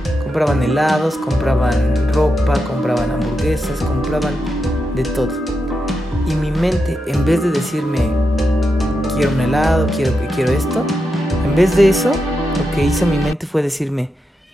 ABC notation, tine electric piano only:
X:1
M:4/4
L:1/16
Q:"Swing 16ths" 1/4=72
K:Em
V:1 name="Tine electric piano"
z2 [A,D_EG] z3 [A,EGd]2 [A,EGd]2 [A,EGd]6 | z2 [B,DEG]4 [B,DEG]4 [B,DEA] [B,DEG] z4 | z2 [A,D_EG] z3 [A,EGd]2 [A,EGd]2 [A,DEG] [A,EAd]3 [A,EGd]2 | z2 [B,DEG]4 [B,DEG]4 [B,DEA] [B,DEG] z4 |]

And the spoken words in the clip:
compraban helados, compraban ropa, compraban hamburguesas, compraban de todo. Y mi mente, en vez de decirme, quiero un helado, quiero, quiero esto, en vez de eso, lo que hizo mi mente fue decirme,